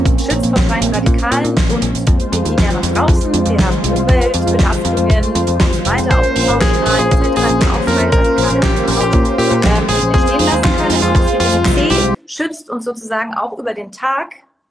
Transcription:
Already playing: A#3 C4 C#4
0.06 A#1, kick, closed hi-hat
0.18 closed hi-hat
0.30 A#1, closed hi-hat
0.43 A#1, closed hi-hat
0.56 A#1, kick, snare, closed hi-hat
0.69 closed hi-hat
0.81 A#1, closed hi-hat
0.94 A#1, closed hi-hat
1.06 A#2, kick, closed hi-hat
1.18 closed hi-hat
1.31 A#2, closed hi-hat
1.44 A#2, closed hi-hat
1.57 A#1, kick, snare, closed hi-hat
1.70 closed hi-hat
1.82 A#1, closed hi-hat
1.95 A#1, closed hi-hat
2.07 F2 G#3 F4 C5, kick, closed hi-hat
2.20 closed hi-hat
2.32 F2, closed hi-hat
2.45 D#2, closed hi-hat
2.58 F2, kick, snare, closed hi-hat
2.70 closed hi-hat
2.83 F2, closed hi-hat
2.95 F2, closed hi-hat
3.08 F2, kick, closed hi-hat
3.21 closed hi-hat
3.33 F2, closed hi-hat
3.46 F2, closed hi-hat
3.59 C2, kick, snare, closed hi-hat
3.72 closed hi-hat
3.84 C2, closed hi-hat
3.96 C2, closed hi-hat
4.09 F2, kick, closed hi-hat
4.21 closed hi-hat
4.34 F2, closed hi-hat
4.47 F2, closed hi-hat
4.59 F2, kick, snare, closed hi-hat
4.72 closed hi-hat
4.85 F2, closed hi-hat
4.97 F2, closed hi-hat
5.10 F1, kick, closed hi-hat
5.23 closed hi-hat
5.35 F2, closed hi-hat
5.47 F2, closed hi-hat
5.60 F2, kick, snare, closed hi-hat
5.73 closed hi-hat
5.85 F1, closed hi-hat
5.98 F2, closed hi-hat
6.11 A#1 A#3 C#4 F4 A#4 C5, kick, closed hi-hat
6.23 closed hi-hat
6.36 A#1, open hi-hat
6.49 G#1, closed hi-hat
6.61 A#1 G#4, kick, snare, clap, closed hi-hat
6.74 closed hi-hat
6.86 A#1, open hi-hat
6.99 A#1 G#4, closed hi-hat
7.11 A#1, kick, closed hi-hat
7.24 closed hi-hat
7.36 A#1 C#4 F4 G#4 A#4 C5, open hi-hat
7.49 A#1, closed hi-hat
7.61 F2, kick, snare, clap, closed hi-hat
7.74 closed hi-hat
7.87 F2 A#4, open hi-hat
7.99 F2, closed hi-hat
8.12 A#1 C#4 F4 A#4 C5, kick, closed hi-hat
8.24 closed hi-hat
8.38 A#1, open hi-hat
8.50 A#1, closed hi-hat
8.63 A#1 G4, kick, snare, clap, closed hi-hat
8.76 closed hi-hat
8.88 A#1, open hi-hat
9.01 A#1 G4, closed hi-hat
9.13 A#2, kick, closed hi-hat
9.25 closed hi-hat
9.38 A#2 C#4 F4 G4 A#4 C5, open hi-hat
9.51 A#2, closed hi-hat
9.63 A#1, kick, snare, clap, closed hi-hat
9.75 closed hi-hat
9.88 A#1 G#4, open hi-hat
10.01 A#1, closed hi-hat
10.14 F2 G#3 C4 F4 G#4 C5, kick, closed hi-hat
10.27 closed hi-hat
10.39 F2, open hi-hat
10.52 D#2, closed hi-hat
10.64 F2 F4, kick, snare, clap, closed hi-hat
10.78 closed hi-hat
10.90 F2, open hi-hat
11.02 F2 F4, closed hi-hat
11.15 F2, kick, closed hi-hat
11.28 closed hi-hat
11.40 F2 C4 F4 G#4 C5, open hi-hat
11.52 F2, closed hi-hat
11.65 C2, kick, snare, clap, closed hi-hat
11.77 closed hi-hat
11.90 C2 G4, open hi-hat
12.03 C2, closed hi-hat

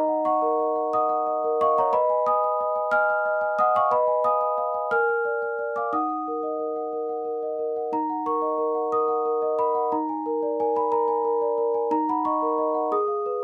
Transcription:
Already playing: D#4 D#5 A#5
0.08 F#5
0.25 D#5 F#5 C#6
0.42 A#4
0.59 D#5
0.76 F#5
0.93 D#5 F#5 D#6
1.09 F#5
1.27 D#5
1.44 A#4
1.61 D#5 F5 C#6
1.78 C#5 F#5 A#5
1.93 B4 D#5 B5
2.10 G#5
2.26 D#5 G#5 D#6
2.44 G#5
2.61 D#5
2.76 G#5
2.91 D#5 G#5 F6
3.10 G#5
3.26 D#5
3.41 G#5
3.59 D#5 F#5 D#6
3.75 F5 G#5 C#6
3.91 B4 D#5 B5
4.07 G#5
4.24 F5 G#5 D#6
4.41 G#5
4.58 F5
4.74 G#5
4.91 A#4 G#5 F6
5.09 G#5
5.25 D5
5.42 G#5
5.59 D5
5.76 F5 G#5 D6
5.93 D#4 F#5 D#6
6.09 F#5
6.28 A#4
6.43 D#5
6.59 A#4
6.76 F#5
6.93 A#4
7.09 F#5
7.25 A#4
7.43 D#5
7.59 A#4
7.76 F#5
7.92 D#4 A#5
8.10 F#5
8.26 A#4 C#6
8.42 D#5
8.58 A#4
8.75 F#5
8.92 A#4 D#6
9.08 F#5
9.26 A#4
9.42 D#5
9.58 A#4 B5
9.75 F#5
9.92 D#4 A#5
10.09 G#5
10.26 A#4
10.42 D5
10.60 A#4 G#5
10.76 G#5 B5
10.92 A#4 A#5
11.08 G#5
11.25 A#4
11.41 D5
11.58 A#4
11.74 G#5
11.91 D#4 A#5
12.09 F#5 B5
12.25 D#5 C#6
12.42 A#4
12.58 D#5
12.74 F#5
12.92 G#4 D#6
13.08 F5
13.26 B4

